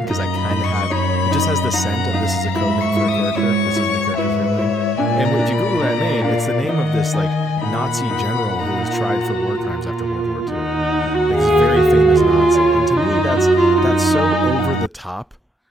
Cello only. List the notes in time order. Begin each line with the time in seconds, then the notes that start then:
0.09 F#2
0.90 F#2
1.73 F#2
2.54 G#2
3.35 G#2
4.17 G#2
4.99 A#2
5.81 A#2
6.68 D#3
7.62 A#2
8.60 A#2
9.56 A#2
10.49 D#2
12.97 F#2